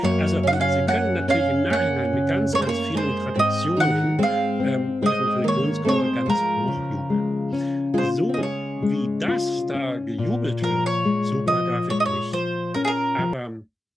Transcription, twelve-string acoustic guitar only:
0.03 0.42 A#3 medium
0.43 0.50 C#4 medium
0.51 0.57 D#4 medium
0.60 0.85 C#4 medium
0.88 1.26 C#4 medium
1.29 1.67 C#4 medium
1.70 2.49 C#4 medium
2.53 2.58 A#3 medium
2.58 2.65 G#3 medium
2.67 2.92 A#3 medium
2.95 3.32 G#3 medium
3.36 3.74 C4 medium
3.77 4.15 D#4 medium
4.19 4.98 C4 medium
5.03 5.41 C4 medium
5.44 5.82 A#3 medium
5.85 6.23 G#3 medium
6.26 7.90 F3 medium
7.94 8.04 G#3 medium
8.29 8.36 C4 soft
8.37 9.68 G#3 medium

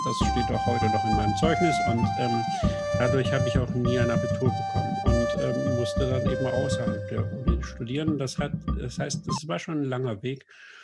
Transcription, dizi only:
0.00 0.25 C6 medium
0.23 0.52 G5 medium
0.53 1.36 G5 medium
1.36 1.45 G5 medium
1.44 1.96 F5 medium
1.97 2.06 A5 medium
2.05 2.66 G5 medium
2.65 3.24 D5 medium
3.25 3.56 D5 medium
3.86 4.42 D5 medium
4.47 5.03 G5 medium
5.06 5.34 D5 medium
5.37 6.28 D5 medium
6.27 7.17 C5 medium
9.29 9.37 C6 medium

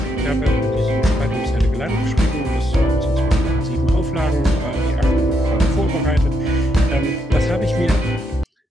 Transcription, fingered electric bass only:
0.18 0.39 G#1 medium
0.47 0.68 A1 loud
0.75 0.96 A1 medium
1.18 1.28 A1 medium
1.46 1.56 C2 medium
1.89 2.10 A1 medium
2.47 2.67 B1 loud
2.75 2.96 C2 loud
3.03 3.24 C2 medium
3.46 3.57 C2 medium
3.75 3.85 D2 medium
4.18 4.39 C2 medium
4.75 4.96 B1 medium
5.03 5.24 C2 loud
5.32 5.53 C2 medium
5.75 5.85 C2 medium
6.03 6.14 D2 medium
6.47 6.67 C2 medium
6.75 6.96 B1 medium
7.32 7.53 A1 medium
7.61 7.82 A1 medium
8.04 8.14 A1 medium
8.32 8.42 C2 medium

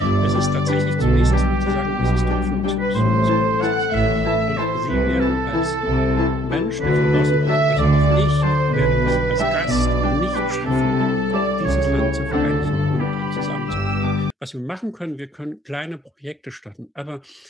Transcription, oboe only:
0.01 0.70 D5 medium
0.68 1.00 B4 medium
1.01 1.35 A4 medium
1.33 2.64 G4 medium
2.79 2.94 B4 medium
2.95 3.63 C5 medium
3.61 3.95 F#5 medium
3.94 4.59 E5 medium
4.57 4.89 C5 medium
4.89 5.21 B4 medium
5.20 6.50 A4 medium
6.81 7.43 B4 medium
7.48 7.80 E5 medium
7.79 8.44 D5 medium
8.43 8.73 C5 medium
8.73 9.37 B4 medium
9.39 9.73 E5 medium
9.71 10.36 D5 medium
10.35 10.52 B4 medium
10.51 10.65 G4 medium
10.66 11.31 A4 medium
11.34 11.66 D5 medium
11.65 12.33 C#5 medium
12.32 12.64 A4 medium
12.65 13.02 A4 medium
13.00 14.30 G4 soft

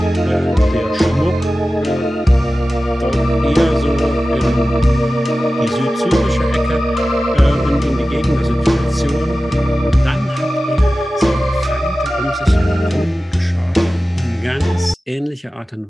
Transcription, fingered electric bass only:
0.00 0.96 F2 loud
1.01 2.24 F1 medium
2.27 3.09 C2 medium
3.13 3.53 C2 medium
3.56 4.37 C2 medium
4.41 4.80 C2 medium
4.83 6.07 C3 medium
6.12 7.35 C2 medium
7.39 8.20 C2 medium
8.24 8.63 C2 medium
8.67 9.48 C2 medium
9.52 9.91 C2 medium
9.94 11.17 C3 loud
11.22 12.45 C2 medium
12.47 13.29 F2 medium
13.33 13.73 F2 medium
13.76 14.57 F2 medium
14.60 14.94 F2 medium

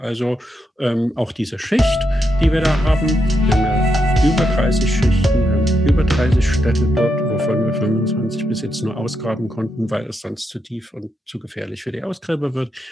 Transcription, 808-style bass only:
1.79 2.41 F#1 loud
2.43 2.85 F#1 loud
2.87 3.49 F#1 loud
3.52 4.14 F#1 loud
4.16 4.99 F#1 loud
5.02 5.23 F#2 loud
5.24 5.86 D2 loud
5.89 6.30 D2 loud
6.32 6.94 D2 loud

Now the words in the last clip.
Also ähm, auch diese Schicht, die wir da haben. Wir haben ja über 30 Schichten, wir haben über 30 Städte dort, wovon wir 25 bis jetzt nur ausgraben konnten, weil es sonst zu tief und zu gefährlich für die Ausgräber wird.